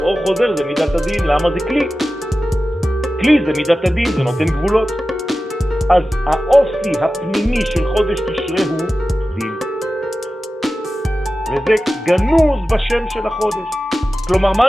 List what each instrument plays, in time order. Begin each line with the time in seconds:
Already playing: 808-style bass D1, harp G4 A4 C5
0.16 harp D5
0.26 closed hi-hat
0.36 harp A4, closed hi-hat
0.57 harp D5, closed hi-hat
0.78 snare
0.88 808-style bass C1
0.98 harp C5, closed hi-hat
1.03 closed hi-hat
1.08 closed hi-hat
1.14 closed hi-hat
1.18 808-style bass G1, harp G4, closed hi-hat
1.39 harp A4, closed hi-hat
1.60 harp A#4, closed hi-hat
1.70 cross-stick
1.80 808-style bass D2, harp F#4, cross-stick
1.91 closed hi-hat
2.01 harp G4, snare
2.06 808-style bass G1
2.21 harp A4, closed hi-hat
2.32 808-style bass G1, closed hi-hat
2.42 harp A#4
2.52 808-style bass G1, closed hi-hat
2.73 808-style bass G2
2.83 808-style bass C2, harp G4, closed hi-hat
3.04 harp A4, cross-stick, closed hi-hat
3.24 harp C5, closed hi-hat
3.45 harp A#4
3.55 closed hi-hat
3.65 808-style bass C3, closed hi-hat
3.76 808-style bass C2
3.86 808-style bass C2, closed hi-hat
4.06 harp A4, snare
4.17 808-style bass C3
4.27 harp G4, open hi-hat
4.37 808-style bass G2
4.47 808-style bass G1, harp G4, closed hi-hat
4.68 harp A4, closed hi-hat
4.88 harp A#4, closed hi-hat
4.99 808-style bass A#1, cross-stick
5.09 808-style bass G1, harp F#4, cross-stick
5.19 closed hi-hat
5.30 harp G4, snare
5.50 harp A4, closed hi-hat
5.60 808-style bass G1, closed hi-hat
5.70 harp A#4
5.81 808-style bass G1, closed hi-hat
6.12 808-style bass D1, harp G4, closed hi-hat
6.32 harp A4, closed hi-hat
6.53 harp C5, closed hi-hat
6.73 harp D5
6.84 closed hi-hat
6.94 harp A4, closed hi-hat
7.14 harp D5, closed hi-hat
7.35 snare
7.45 808-style bass C1
7.56 harp C5, closed hi-hat
7.61 closed hi-hat
7.66 closed hi-hat
7.71 closed hi-hat
7.76 808-style bass G1, harp G4, closed hi-hat
7.97 harp A4, closed hi-hat
8.17 harp A#4, closed hi-hat
8.28 cross-stick
8.38 808-style bass D2, harp F#4, cross-stick
8.48 closed hi-hat
8.58 harp G4, snare
8.64 808-style bass G1
8.79 harp A4, closed hi-hat
8.89 808-style bass G1, closed hi-hat
9.00 harp A#4
9.10 808-style bass G1, closed hi-hat
9.30 808-style bass G2
9.40 harp G4, closed hi-hat
9.61 harp A4, cross-stick, closed hi-hat
9.82 harp C5, closed hi-hat
10.02 harp A#4
10.13 closed hi-hat
10.23 closed hi-hat
10.44 closed hi-hat
10.64 harp A4, snare
10.84 harp G4, open hi-hat
11.05 808-style bass G1, harp G5, closed hi-hat
11.26 harp A5, closed hi-hat
11.46 harp A#5, closed hi-hat
11.56 808-style bass A#1, cross-stick
11.67 808-style bass G1, harp F#5, cross-stick
11.77 closed hi-hat
11.87 harp G5, snare
12.08 harp A5, closed hi-hat
12.18 808-style bass G1, closed hi-hat
12.28 harp A#5
12.38 808-style bass G1, closed hi-hat
12.69 808-style bass D1, harp G5, closed hi-hat
12.90 harp A5, closed hi-hat
13.10 harp C6, closed hi-hat
13.31 harp D6
13.41 closed hi-hat
13.51 harp A5, closed hi-hat
13.72 harp D6, closed hi-hat
13.93 snare
14.03 808-style bass C1
14.13 harp C6, closed hi-hat
14.18 closed hi-hat
14.24 closed hi-hat
14.29 closed hi-hat
14.34 808-style bass G1, harp G5, closed hi-hat
14.54 harp A5, closed hi-hat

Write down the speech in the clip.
אור חוזר זה מידת הדין, למה זה כלי? כלי זה מידת הדין, זה נותן גבולות. אז האופי הפנימי של חודש תשרה הוא דין. וזה גנוז בשם של החודש. כלומר, מה